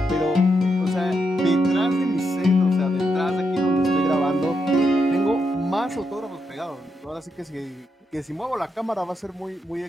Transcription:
0, 0, Header, 1, 2, 480
1, 0, Start_track
1, 0, Key_signature, -5, "major"
1, 0, Tempo, 519931
1, 315, Time_signature, 4, 2, 24, 8
1, 1758, Tempo, 547945
1, 3198, Tempo, 585366
1, 4158, Tempo, 604839
1, 8054, End_track
2, 0, Start_track
2, 0, Title_t, "Steel-string acoustic guitar"
2, 0, Program_c, 0, 25
2, 0, Note_on_c, 0, 61, 70
2, 0, Note_on_c, 0, 68, 52
2, 0, Note_on_c, 0, 75, 61
2, 86, Note_on_c, 0, 65, 50
2, 323, Note_on_c, 0, 54, 68
2, 372, Note_off_c, 0, 68, 0
2, 373, Note_off_c, 0, 75, 0
2, 376, Note_off_c, 0, 65, 0
2, 563, Note_on_c, 0, 70, 52
2, 799, Note_on_c, 0, 66, 54
2, 1024, Note_off_c, 0, 70, 0
2, 1035, Note_on_c, 0, 70, 52
2, 1274, Note_off_c, 0, 61, 0
2, 1278, Note_on_c, 0, 61, 54
2, 1520, Note_on_c, 0, 73, 58
2, 1754, Note_off_c, 0, 70, 0
2, 1765, Note_on_c, 0, 70, 49
2, 1991, Note_off_c, 0, 66, 0
2, 2001, Note_on_c, 0, 66, 48
2, 2218, Note_off_c, 0, 54, 0
2, 2228, Note_on_c, 0, 54, 63
2, 2459, Note_off_c, 0, 70, 0
2, 2469, Note_on_c, 0, 70, 46
2, 2704, Note_off_c, 0, 66, 0
2, 2715, Note_on_c, 0, 66, 51
2, 2952, Note_off_c, 0, 70, 0
2, 2966, Note_on_c, 0, 70, 50
2, 3208, Note_off_c, 0, 61, 0
2, 3211, Note_on_c, 0, 61, 54
2, 3439, Note_off_c, 0, 73, 0
2, 3442, Note_on_c, 0, 73, 54
2, 3665, Note_off_c, 0, 70, 0
2, 3675, Note_on_c, 0, 70, 47
2, 3908, Note_off_c, 0, 66, 0
2, 3917, Note_on_c, 0, 66, 45
2, 4115, Note_off_c, 0, 61, 0
2, 4118, Note_on_c, 0, 61, 61
2, 4159, Note_off_c, 0, 54, 0
2, 4166, Note_off_c, 0, 66, 0
2, 4169, Note_on_c, 0, 65, 57
2, 4200, Note_off_c, 0, 70, 0
2, 4203, Note_on_c, 0, 68, 62
2, 4233, Note_off_c, 0, 73, 0
2, 4236, Note_on_c, 0, 75, 63
2, 7116, Note_off_c, 0, 61, 0
2, 7165, Note_off_c, 0, 65, 0
2, 7200, Note_off_c, 0, 68, 0
2, 7233, Note_off_c, 0, 75, 0
2, 8054, End_track
0, 0, End_of_file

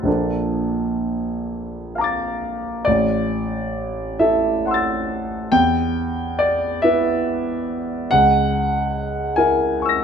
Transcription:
0, 0, Header, 1, 2, 480
1, 0, Start_track
1, 0, Tempo, 933126
1, 32, Time_signature, 6, 3, 24, 8
1, 1471, Tempo, 891530
1, 2911, Tempo, 855920
1, 5433, End_track
2, 0, Start_track
2, 0, Title_t, "Grand piano"
2, 0, Program_c, 0, 0
2, 0, Control_c, 0, 64, 127
2, 15, Note_on_c, 0, 34, 36
2, 21, Note_on_c, 0, 53, 30
2, 24, Note_on_c, 0, 58, 29
2, 32, Note_on_c, 0, 62, 31
2, 37, Note_on_c, 0, 69, 30
2, 41, Control_c, 0, 64, 0
2, 144, Control_c, 0, 64, 127
2, 1004, Note_on_c, 0, 77, 26
2, 1020, Note_on_c, 0, 82, 27
2, 1035, Note_on_c, 0, 86, 27
2, 1049, Note_on_c, 0, 93, 29
2, 1443, Note_off_c, 0, 34, 0
2, 1446, Note_off_c, 0, 53, 0
2, 1448, Note_off_c, 0, 58, 0
2, 1451, Note_off_c, 0, 62, 0
2, 1454, Note_off_c, 0, 69, 0
2, 1457, Note_off_c, 0, 77, 0
2, 1464, Note_off_c, 0, 82, 0
2, 1464, Note_on_c, 0, 74, 66
2, 1472, Note_off_c, 0, 86, 0
2, 1476, Note_on_c, 0, 33, 45
2, 1479, Note_off_c, 0, 93, 0
2, 1480, Control_c, 0, 64, 0
2, 1568, Control_c, 0, 64, 127
2, 2188, Note_off_c, 0, 74, 0
2, 2189, Note_on_c, 0, 76, 53
2, 2190, Note_on_c, 0, 64, 36
2, 2196, Note_on_c, 0, 69, 36
2, 2437, Note_on_c, 0, 78, 32
2, 2447, Note_on_c, 0, 84, 31
2, 2467, Note_on_c, 0, 88, 30
2, 2484, Note_on_c, 0, 93, 32
2, 2889, Note_off_c, 0, 64, 0
2, 2892, Note_off_c, 0, 33, 0
2, 2892, Note_off_c, 0, 69, 0
2, 2893, Note_off_c, 0, 78, 0
2, 2898, Note_off_c, 0, 84, 0
2, 2901, Note_on_c, 0, 79, 70
2, 2902, Note_on_c, 0, 40, 45
2, 2908, Note_off_c, 0, 88, 0
2, 2910, Note_off_c, 0, 76, 0
2, 2917, Note_off_c, 0, 93, 0
2, 2920, Control_c, 0, 64, 0
2, 3015, Control_c, 0, 64, 127
2, 3389, Note_on_c, 0, 74, 64
2, 3392, Note_off_c, 0, 79, 0
2, 3632, Note_on_c, 0, 76, 66
2, 3634, Note_off_c, 0, 74, 0
2, 3643, Note_on_c, 0, 64, 37
2, 3645, Note_on_c, 0, 71, 38
2, 4337, Note_off_c, 0, 40, 0
2, 4345, Note_off_c, 0, 64, 0
2, 4346, Note_off_c, 0, 71, 0
2, 4354, Note_on_c, 0, 78, 75
2, 4362, Note_off_c, 0, 76, 0
2, 4362, Note_on_c, 0, 37, 44
2, 4371, Control_c, 0, 64, 0
2, 4449, Control_c, 0, 64, 127
2, 5057, Note_on_c, 0, 80, 60
2, 5065, Note_on_c, 0, 64, 34
2, 5065, Note_on_c, 0, 70, 40
2, 5069, Note_off_c, 0, 78, 0
2, 5292, Note_off_c, 0, 80, 0
2, 5300, Note_on_c, 0, 80, 33
2, 5315, Note_on_c, 0, 85, 31
2, 5334, Note_on_c, 0, 88, 33
2, 5354, Note_on_c, 0, 94, 34
2, 5433, Note_off_c, 0, 37, 0
2, 5433, Note_off_c, 0, 64, 0
2, 5433, Note_off_c, 0, 70, 0
2, 5433, Note_off_c, 0, 80, 0
2, 5433, Note_off_c, 0, 85, 0
2, 5433, Note_off_c, 0, 88, 0
2, 5433, Note_off_c, 0, 94, 0
2, 5433, End_track
0, 0, End_of_file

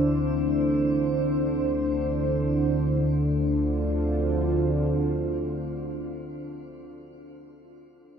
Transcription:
0, 0, Header, 1, 3, 480
1, 0, Start_track
1, 0, Key_signature, -1, "minor"
1, 0, Tempo, 500000
1, 7857, End_track
2, 0, Start_track
2, 0, Title_t, "Analog synth pad"
2, 0, Program_c, 0, 89
2, 0, Note_on_c, 0, 62, 77
2, 0, Note_on_c, 0, 64, 81
2, 0, Note_on_c, 0, 72, 72
2, 2894, Note_off_c, 0, 62, 0
2, 2903, Note_off_c, 0, 64, 0
2, 2904, Note_off_c, 0, 72, 0
2, 2906, Note_on_c, 0, 62, 69
2, 3100, Note_on_c, 0, 65, 75
2, 3241, Note_on_c, 0, 72, 65
2, 5857, Note_off_c, 0, 62, 0
2, 6051, Note_off_c, 0, 65, 0
2, 6192, Note_off_c, 0, 72, 0
2, 7857, End_track
3, 0, Start_track
3, 0, Title_t, "Synth drone"
3, 0, Program_c, 1, 95
3, 0, Note_on_c, 1, 38, 76
3, 0, Note_on_c, 1, 50, 73
3, 2901, Note_off_c, 1, 50, 0
3, 2906, Note_off_c, 1, 38, 0
3, 2912, Note_on_c, 1, 50, 75
3, 2918, Note_on_c, 1, 38, 69
3, 5863, Note_off_c, 1, 50, 0
3, 5869, Note_off_c, 1, 38, 0
3, 7857, End_track
0, 0, End_of_file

